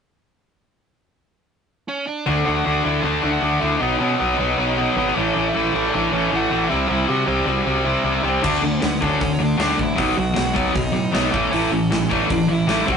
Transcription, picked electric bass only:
2.28 2.42 D2 medium
2.48 2.61 D2 medium
2.66 2.80 D2 medium
2.85 2.99 D2 medium
3.03 3.17 D2 medium
3.23 3.37 D2 medium
3.42 3.56 D2 medium
3.62 3.76 D2 medium
3.80 3.95 B1 medium
4.00 4.14 B2 medium
4.20 4.34 B1 medium
4.39 4.53 B1 medium
4.58 4.86 B1 medium
4.96 5.10 G#1 medium
5.16 5.30 A1 medium
5.36 5.50 A1 medium
5.55 5.69 A1 medium
5.74 5.88 A1 loud
5.94 6.08 A1 medium
6.12 6.26 A1 medium
6.32 6.46 A1 medium
6.52 6.66 A1 medium
6.72 6.85 C2 medium
6.90 7.04 C2 medium
7.09 7.23 C3 medium
7.27 7.42 C2 medium
7.46 7.61 C2 medium
7.66 7.94 C2 medium
8.04 8.18 C2 medium
8.23 8.38 C2 medium
8.44 8.58 D2 medium
8.61 8.76 D2 medium
8.82 8.96 D2 medium
9.02 9.16 D2 medium
9.21 9.35 D2 medium
9.39 9.54 D2 medium
9.58 9.72 D2 medium
9.79 9.98 A1 medium
9.98 10.12 B1 medium
10.17 10.31 B1 loud
10.37 10.51 B1 medium
10.56 10.70 B1 medium
10.75 10.89 B1 medium
10.95 11.08 A2 medium
11.14 11.28 B1 medium
11.34 11.47 A1 medium
11.52 11.66 A1 medium
11.71 11.85 A1 medium
11.90 12.04 A1 medium
12.11 12.24 A1 medium
12.30 12.44 A1 medium
12.48 12.62 A1 medium
12.67 12.81 A1 medium
12.88 12.96 C2 medium

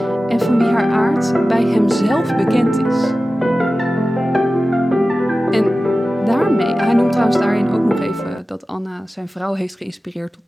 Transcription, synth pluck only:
0.00 0.37 G5 medium
0.60 0.78 F5 medium
0.79 1.32 G5 loud
1.35 1.88 E5 medium
2.10 2.28 A5 medium
2.29 3.38 G5 medium
3.60 3.78 F5 medium
3.79 4.32 A5 medium
4.35 4.70 G5 medium
4.72 4.90 F5 medium
5.10 5.28 A5 medium
5.29 6.38 G5 medium
6.60 6.78 F5 medium
6.79 7.32 G5 medium
7.35 7.88 E5 medium

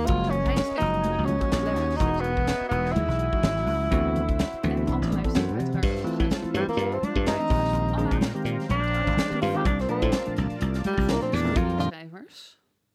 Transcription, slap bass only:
0.09 0.60 F#1 medium
0.71 muted slap bass stroke soft
0.81 1.06 F#1 medium
1.06 1.16 F1 medium
1.18 1.38 C#2 medium
1.53 1.76 A#1 loud
1.76 1.96 D#2 medium
2.00 2.51 E1 medium
2.61 muted slap bass stroke soft
2.71 2.97 E1 medium
2.95 3.07 D#2 medium
3.08 3.28 B1 medium
3.43 3.67 G#1 medium
3.67 3.87 C#2 medium
3.92 4.43 D2 medium
4.54 muted slap bass stroke soft
4.64 4.89 D2 medium
4.88 4.99 C2 medium
5.02 5.21 A1 medium
5.36 5.59 F#2 medium
5.59 5.79 C3 medium
5.83 6.03 G2 medium
6.20 6.29 E3 medium
6.44 muted slap bass stroke soft
6.54 6.66 G2 medium
6.68 muted slap bass stroke soft
6.77 6.98 G2 medium
7.02 muted slap bass stroke soft
7.16 7.36 G2 medium
7.51 7.71 A#1 medium
7.73 8.05 A#1 medium
8.12 8.32 A#2 medium
8.45 8.56 A#2 medium
8.70 9.01 A#1 medium
9.07 9.16 G#1 medium
9.31 muted slap bass stroke soft
9.42 9.53 G2 medium
9.65 9.85 C2 loud
10.02 10.11 A2 medium
10.28 muted slap bass stroke soft
10.38 10.49 C2 medium
10.62 10.81 C2 medium
10.98 11.18 C2 loud
11.33 11.53 E2 medium
11.56 11.87 F2 loud

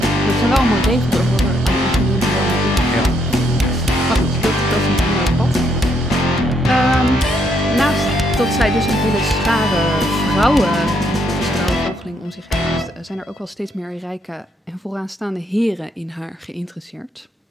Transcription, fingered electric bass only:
0.04 0.54 G1 loud
0.56 0.82 E1 loud
0.85 1.10 E1 medium
1.13 1.38 E1 loud
1.39 1.65 E1 medium
1.67 1.93 F1 loud
1.94 2.20 E1 medium
2.20 2.73 G1 medium
2.77 3.04 E1 loud
3.05 3.31 E1 medium
3.33 3.59 E1 medium
3.61 3.87 E1 medium
3.88 4.14 F1 loud
4.16 4.42 E1 medium
4.43 4.95 G1 medium
4.99 5.25 E1 loud
5.27 5.53 E1 medium
5.56 5.81 E1 medium
5.83 6.09 E1 medium
6.11 6.37 F1 loud
6.39 6.64 E1 medium
6.65 7.17 C2 medium
7.22 7.47 G1 medium
7.51 7.75 G1 medium
7.79 8.04 G1 medium
8.08 8.32 G1 medium
8.34 8.59 D2 medium
8.61 8.86 G1 medium
8.90 9.14 G1 medium
9.18 9.42 G1 medium
9.46 9.70 G1 loud
9.74 9.99 G1 medium
10.02 10.26 G1 medium
10.28 10.53 G1 medium
10.58 10.82 D2 medium
10.86 11.10 G1 medium
11.14 11.38 G1 medium
11.43 11.67 F1 medium
11.68 11.84 E1 loud
12.53 12.78 E1 medium

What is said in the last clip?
Maar er zijn wel allemaal regels over wat er aan ingrediënten wel niet in mag Ja. zitten, begreep ik. Maar goed, dat, dat is een ander pad. Ehm, naast dat zij dus een hele schare vrouwen en als trouwe volgeling om zich heen heeft, eh, zijn er ook wel steeds meer rijke en vooraanstaande heren in haar geïnteresseerd.